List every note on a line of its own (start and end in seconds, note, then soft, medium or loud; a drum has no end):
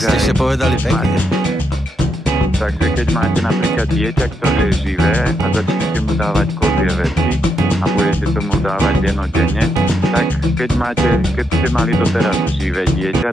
0.07 0.57 C#2 medium
0.07 0.25 E3 medium
0.07 0.25 B3 medium
0.07 0.25 C#4 medium
0.07 0.25 G#4 medium
0.07 snare medium
0.07 closed hi-hat soft
0.07 high conga medium
0.07 claves medium
0.07 shekere medium
0.23 0.44 F#3 medium
0.23 kick medium
0.23 closed hi-hat soft
0.23 shekere soft
0.35 muted clean electric guitar stroke soft
0.35 kick medium
0.35 closed hi-hat medium
0.35 shekere medium
0.49 muted clean electric guitar stroke soft
0.49 closed hi-hat soft
0.62 0.75 E2 medium
0.62 0.77 E3 medium
0.62 0.83 E3 medium
0.62 0.76 C#4 medium
0.62 0.76 G#4 medium
0.62 muted clean electric guitar stroke medium
0.62 closed hi-hat medium
0.62 high conga medium
0.62 claves medium
0.62 shekere soft
0.76 0.88 C#2 medium
0.76 muted clean electric guitar stroke soft
0.76 shekere medium
0.90 1.11 E3 medium
0.90 muted clean electric guitar stroke soft
0.90 kick medium
0.90 closed hi-hat medium
0.90 low conga medium
0.90 claves medium
0.90 shekere medium
1.03 1.28 F#2 medium
1.03 1.17 E3 medium
1.03 1.17 B3 medium
1.03 1.17 C#4 medium
1.03 1.17 G#4 medium
1.03 closed hi-hat soft
1.03 high conga medium
1.03 low conga medium
1.17 muted clean electric guitar stroke soft
1.17 snare medium
1.17 closed hi-hat medium
1.17 shekere medium
1.31 1.53 F#3 medium
1.31 1.44 B3 soft
1.31 1.45 C#4 soft
1.31 1.44 G#4 medium
1.31 snare medium
1.31 shekere soft
1.44 1.59 E3 medium
1.44 1.59 B3 medium
1.44 muted clean electric guitar stroke medium
1.44 closed hi-hat medium
1.44 high conga medium
1.44 claves medium
1.44 shekere medium
1.59 1.83 C#2 medium
1.59 muted clean electric guitar stroke soft
1.59 shekere medium
1.72 muted clean electric guitar stroke soft
1.72 closed hi-hat soft
1.72 shekere soft
1.86 closed hi-hat soft
1.86 claves medium
1.99 2.12 C#2 medium
1.99 2.20 E3 medium
1.99 kick medium
1.99 closed hi-hat medium
1.99 low conga medium
1.99 shekere medium
2.14 muted clean electric guitar stroke soft
2.14 closed hi-hat soft
2.25 2.75 C#2 medium
2.25 2.44 B3 medium
2.25 2.44 C#4 medium
2.25 2.44 G#4 medium
2.25 snare medium
2.25 closed hi-hat medium
2.25 high conga medium
2.25 claves medium
2.25 shekere medium
2.41 2.62 F#3 medium
2.41 kick medium
2.41 shekere soft
2.54 muted clean electric guitar stroke soft
2.54 kick medium
2.54 closed hi-hat medium
2.54 shekere medium
2.68 muted clean electric guitar stroke soft
2.68 closed hi-hat soft
2.68 high conga medium
2.80 2.93 E2 medium
2.80 2.95 E3 medium
2.80 3.02 E3 medium
2.80 2.95 B3 medium
2.80 2.94 C#4 medium
2.80 2.94 G#4 medium
2.80 closed hi-hat medium
2.80 high conga medium
2.80 claves medium
2.80 shekere soft
2.94 3.06 C#2 medium
2.94 muted clean electric guitar stroke soft
2.94 closed hi-hat soft
2.94 shekere medium
3.07 3.29 E3 medium
3.07 muted clean electric guitar stroke soft
3.07 kick medium
3.07 closed hi-hat medium
3.07 high conga medium
3.07 claves medium
3.07 shekere medium
3.22 3.47 F#2 medium
3.22 3.34 E3 medium
3.22 3.34 B3 medium
3.22 3.35 C#4 medium
3.22 3.35 G#4 medium
3.22 closed hi-hat soft
3.22 high conga medium
3.22 low conga medium
3.36 muted clean electric guitar stroke soft
3.36 snare medium
3.36 closed hi-hat medium
3.36 shekere medium
3.49 3.71 F#3 medium
3.49 3.61 B3 soft
3.49 3.61 C#4 soft
3.49 3.62 G#4 medium
3.49 snare medium
3.49 closed hi-hat soft
3.49 shekere soft
3.61 3.76 E3 medium
3.61 3.76 B3 medium
3.61 3.76 C#4 medium
3.61 3.75 G#4 medium
3.61 closed hi-hat medium
3.61 high conga medium
3.61 claves medium
3.61 shekere medium
3.76 4.02 C#2 medium
3.76 muted clean electric guitar stroke medium
3.76 shekere medium
3.89 4.11 E3 medium
3.89 muted clean electric guitar stroke soft
3.89 closed hi-hat soft
3.89 shekere soft
4.04 closed hi-hat soft
4.04 claves medium
4.17 4.30 C#2 loud
4.17 muted clean electric guitar stroke medium
4.17 kick medium
4.17 closed hi-hat medium
4.17 low conga medium
4.17 shekere medium
4.32 muted clean electric guitar stroke soft
4.32 closed hi-hat soft
4.44 4.93 C#2 medium
4.44 4.61 E3 medium
4.44 4.61 B3 medium
4.44 4.62 C#4 medium
4.44 4.62 G#4 medium
4.44 snare medium
4.44 closed hi-hat soft
4.44 high conga medium
4.44 claves medium
4.44 shekere medium
4.59 4.79 F#3 medium
4.59 kick medium
4.59 closed hi-hat soft
4.59 shekere soft
4.72 muted clean electric guitar stroke soft
4.72 kick medium
4.72 closed hi-hat medium
4.72 shekere medium
4.86 muted clean electric guitar stroke soft
4.86 closed hi-hat soft
4.98 5.11 E2 medium
4.98 5.13 E3 medium
4.98 5.20 E3 medium
4.98 5.13 B3 medium
4.98 5.13 C#4 medium
4.98 5.12 G#4 medium
4.98 closed hi-hat medium
4.98 high conga medium
4.98 claves medium
4.98 shekere soft
5.13 5.25 C#2 medium
5.13 muted clean electric guitar stroke soft
5.13 shekere medium
5.25 5.47 E3 medium
5.25 muted clean electric guitar stroke soft
5.25 kick medium
5.25 closed hi-hat medium
5.25 high conga medium
5.25 claves medium
5.25 shekere medium
5.39 5.64 F#2 loud
5.39 5.52 E3 medium
5.39 5.52 B3 medium
5.39 5.53 C#4 medium
5.39 5.53 G#4 medium
5.39 closed hi-hat soft
5.39 high conga medium
5.39 low conga medium
5.53 muted clean electric guitar stroke soft
5.53 snare medium
5.53 closed hi-hat soft
5.53 shekere medium
5.67 5.89 F#3 medium
5.67 5.79 B3 soft
5.67 5.80 C#4 medium
5.67 5.80 G#4 soft
5.67 snare medium
5.67 shekere soft
5.80 5.95 E3 medium
5.80 5.95 B3 medium
5.80 5.94 C#4 medium
5.80 5.94 G#4 medium
5.80 closed hi-hat medium
5.80 high conga medium
5.80 claves medium
5.80 shekere medium
5.94 6.19 C#2 medium
5.94 muted clean electric guitar stroke medium
5.94 shekere medium
6.08 6.29 E3 medium
6.08 muted clean electric guitar stroke soft
6.08 closed hi-hat soft
6.08 shekere soft
6.22 closed hi-hat soft
6.22 high conga medium
6.22 claves medium
6.35 6.48 C#2 medium
6.35 6.56 E3 medium
6.35 kick medium
6.35 closed hi-hat medium
6.35 low conga medium
6.35 shekere medium
6.49 muted clean electric guitar stroke soft
6.49 closed hi-hat soft
6.62 7.11 C#2 medium
6.62 6.79 E3 medium
6.62 6.79 B3 medium
6.62 6.79 C#4 medium
6.62 6.80 G#4 medium
6.62 kick medium
6.62 snare medium
6.62 closed hi-hat medium
6.62 high conga medium
6.62 claves medium
6.62 shekere medium
6.77 6.98 F#3 medium
6.77 shekere soft
6.89 muted clean electric guitar stroke soft
6.89 closed hi-hat medium
6.89 shekere medium
7.04 muted clean electric guitar stroke soft
7.04 snare medium
7.04 closed hi-hat soft
7.16 7.29 E2 medium
7.16 7.31 E3 medium
7.16 7.38 E3 medium
7.16 7.31 B3 medium
7.16 7.31 C#4 medium
7.16 7.30 G#4 medium
7.16 closed hi-hat medium
7.16 high conga medium
7.16 claves medium
7.16 shekere soft
7.31 7.42 C#2 medium
7.31 muted clean electric guitar stroke soft
7.31 closed hi-hat soft
7.31 shekere medium
7.44 7.65 E3 medium
7.44 muted clean electric guitar stroke soft
7.44 kick medium
7.44 closed hi-hat medium
7.44 high conga medium
7.44 claves medium
7.44 shekere medium
7.58 7.83 F#2 medium
7.58 7.70 E3 medium
7.58 7.70 B3 medium
7.58 7.70 C#4 medium
7.58 7.71 G#4 medium
7.58 closed hi-hat soft
7.58 high conga medium
7.58 low conga medium
7.71 muted clean electric guitar stroke soft
7.71 snare medium
7.71 closed hi-hat medium
7.71 shekere medium
7.85 8.07 F#3 medium
7.85 7.97 B3 soft
7.85 7.98 C#4 soft
7.85 7.98 G#4 soft
7.85 snare medium
7.85 closed hi-hat soft
7.85 shekere soft
7.98 8.13 E3 medium
7.98 8.12 B3 medium
7.98 8.11 G#4 medium
7.98 muted clean electric guitar stroke medium
7.98 closed hi-hat medium
7.98 high conga medium
7.98 claves medium
7.98 shekere medium
8.13 8.37 C#2 medium
8.13 muted clean electric guitar stroke soft
8.13 kick medium
8.13 shekere medium
8.25 8.46 E3 medium
8.25 muted clean electric guitar stroke soft
8.25 closed hi-hat soft
8.25 shekere soft
8.40 closed hi-hat soft
8.40 claves medium
8.51 8.66 C#2 medium
8.51 8.74 E3 medium
8.51 kick medium
8.51 closed hi-hat medium
8.51 low conga medium
8.51 shekere medium
8.68 muted clean electric guitar stroke soft
8.68 closed hi-hat soft
8.79 9.29 C#2 medium
8.79 8.97 E3 medium
8.79 8.97 B3 medium
8.79 8.97 C#4 medium
8.79 8.97 G#4 medium
8.79 snare medium
8.79 closed hi-hat soft
8.79 high conga medium
8.79 claves medium
8.79 shekere medium
8.94 9.15 F#3 medium
8.94 kick medium
8.94 closed hi-hat soft
8.94 shekere soft
9.07 muted clean electric guitar stroke soft
9.07 kick medium
9.07 closed hi-hat medium
9.07 shekere medium
9.22 muted clean electric guitar stroke soft
9.22 closed hi-hat soft
9.34 9.47 E2 medium
9.34 9.48 E3 medium
9.34 9.55 E3 medium
9.34 9.48 B3 medium
9.34 9.48 C#4 medium
9.34 9.47 G#4 medium
9.34 closed hi-hat medium
9.34 high conga medium
9.34 claves medium
9.34 shekere soft
9.48 9.61 C#2 medium
9.48 muted clean electric guitar stroke medium
9.48 shekere medium
9.61 9.83 E3 medium
9.61 muted clean electric guitar stroke soft
9.61 kick medium
9.61 closed hi-hat medium
9.61 low conga medium
9.61 claves medium
9.61 shekere medium
9.76 10.01 F#2 medium
9.76 9.87 E3 medium
9.76 9.87 B3 medium
9.76 9.88 C#4 medium
9.76 9.88 G#4 medium
9.76 closed hi-hat soft
9.76 high conga medium
9.76 low conga medium
9.88 muted clean electric guitar stroke soft
9.88 snare medium
9.88 closed hi-hat soft
9.88 shekere medium
10.02 10.24 F#3 medium
10.02 10.14 B3 soft
10.02 10.15 C#4 soft
10.02 10.15 G#4 medium
10.02 snare medium
10.02 shekere soft
10.15 10.30 E3 medium
10.15 10.29 B3 medium
10.15 10.29 C#4 medium
10.15 10.29 G#4 medium
10.15 closed hi-hat medium
10.15 high conga medium
10.15 claves medium
10.15 shekere medium
10.30 10.54 C#2 medium
10.30 muted clean electric guitar stroke soft
10.30 shekere medium
10.42 10.64 E3 medium
10.42 muted clean electric guitar stroke soft
10.42 closed hi-hat soft
10.42 shekere soft
10.57 closed hi-hat soft
10.57 claves medium
10.70 10.83 C#2 medium
10.70 muted clean electric guitar stroke medium
10.70 kick medium
10.70 closed hi-hat medium
10.70 low conga medium
10.70 shekere medium
10.84 muted clean electric guitar stroke soft
10.84 closed hi-hat soft
10.97 11.46 C#2 medium
10.97 11.14 E3 medium
10.97 11.14 B3 medium
10.97 11.14 G#4 medium
10.97 muted clean electric guitar stroke medium
10.97 snare medium
10.97 closed hi-hat medium
10.97 high conga medium
10.97 claves medium
10.97 shekere medium
11.12 11.32 F#3 medium
11.12 kick medium
11.12 shekere soft
11.24 muted clean electric guitar stroke soft
11.24 kick medium
11.24 closed hi-hat medium
11.24 shekere medium
11.39 muted clean electric guitar stroke soft
11.39 closed hi-hat soft
11.51 11.64 E2 medium
11.51 11.66 E3 medium
11.51 11.72 E3 medium
11.51 11.65 B3 medium
11.51 11.65 C#4 medium
11.51 11.64 G#4 medium
11.51 closed hi-hat medium
11.51 high conga medium
11.51 claves medium
11.51 shekere soft
11.65 11.77 C#2 medium
11.65 muted clean electric guitar stroke soft
11.65 closed hi-hat soft
11.65 shekere medium
11.78 11.99 E3 medium
11.78 muted clean electric guitar stroke soft
11.78 kick medium
11.78 closed hi-hat medium
11.78 claves medium
11.78 shekere medium
11.92 12.17 F#2 medium
11.92 12.04 E3 medium
11.92 12.04 B3 medium
11.92 12.04 C#4 medium
11.92 12.04 G#4 medium
11.92 closed hi-hat soft
11.92 high conga medium
11.92 low conga medium
12.05 muted clean electric guitar stroke soft
12.05 snare medium
12.05 closed hi-hat medium
12.05 shekere medium
12.19 12.40 F#3 medium
12.19 12.32 B3 soft
12.19 12.33 C#4 soft
12.19 12.32 G#4 medium
12.19 snare medium
12.19 closed hi-hat soft
12.19 shekere soft
12.32 12.47 E3 medium
12.32 12.47 B3 medium
12.32 12.46 C#4 medium
12.32 12.46 G#4 medium
12.32 closed hi-hat medium
12.32 high conga medium
12.32 claves medium
12.32 shekere medium
12.47 12.71 C#2 medium
12.47 muted clean electric guitar stroke medium
12.47 shekere medium
12.60 muted clean electric guitar stroke soft
12.60 closed hi-hat soft
12.60 shekere soft
12.74 closed hi-hat soft
12.74 claves medium
12.87 13.00 C#2 loud
12.87 13.07 E3 medium
12.87 kick medium
12.87 closed hi-hat medium
12.87 low conga medium
12.87 shekere medium
13.01 muted clean electric guitar stroke soft
13.01 closed hi-hat soft
13.13 13.23 C#2 medium
13.13 13.23 E3 medium
13.13 13.23 B3 medium
13.13 13.23 C#4 medium
13.13 13.23 G#4 medium
13.13 snare medium
13.13 closed hi-hat medium
13.13 high conga medium
13.13 claves medium
13.13 shekere medium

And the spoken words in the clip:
ste ešte povedali pekne. Máte, takže keď máte napríklad dieťa, ktoré je živé a začnete mu dávať kozie veci a budete tomu dávať dennodenne, tak keď, máte, keď ste mali doteraz živé dieťa,